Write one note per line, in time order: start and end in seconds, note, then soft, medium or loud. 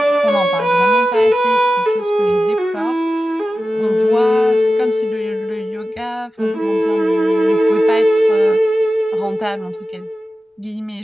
0.00 0.24 D4 medium
0.00 0.28 D5 loud
0.29 0.62 C#5 loud
0.62 1.12 B4 loud
1.15 1.31 A4 medium
1.32 1.84 B4 loud
1.85 2.02 A4 medium
2.02 2.56 G#4 medium
2.58 2.76 F#4 medium
2.77 3.37 E4 medium
3.40 3.60 G#4 medium
3.59 4.91 A3 medium
3.59 5.86 A4 medium
6.38 6.59 A3 medium
6.59 8.37 E4 medium
6.59 10.12 A4 medium